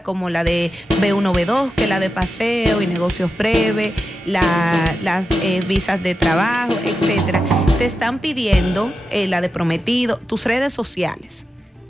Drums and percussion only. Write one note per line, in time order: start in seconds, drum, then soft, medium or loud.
0.47 kick soft
0.47 ride medium
0.90 kick soft
0.90 snare medium
0.90 hi-hat pedal medium
0.90 ride medium
1.34 kick soft
1.34 ride medium
1.78 kick soft
1.78 snare medium
1.78 hi-hat pedal medium
1.78 ride medium
2.22 kick soft
2.22 ride medium
2.66 kick soft
2.66 snare medium
2.66 hi-hat pedal medium
2.66 ride medium
2.95 ride soft
3.09 kick soft
3.09 ride medium
3.53 kick soft
3.53 snare medium
3.53 hi-hat pedal soft
3.53 ride medium
3.84 ride soft
3.97 kick soft
3.97 ride medium
4.41 kick soft
4.41 snare medium
4.41 hi-hat pedal medium
4.41 ride medium
4.72 snare soft
4.86 kick soft
4.86 ride medium
5.30 kick soft
5.30 snare medium
5.30 hi-hat pedal medium
5.30 ride medium
5.61 ride soft
5.76 kick soft
5.76 ride medium
6.22 kick soft
6.22 snare medium
6.22 hi-hat pedal medium
6.22 ride medium
6.54 ride soft
6.69 snare soft
6.85 snare medium
7.01 snare medium
7.17 floor tom medium
7.17 hi-hat pedal medium
7.34 floor tom medium
7.50 floor tom medium
7.68 kick medium
7.68 snare medium
8.53 kick medium
8.53 crash medium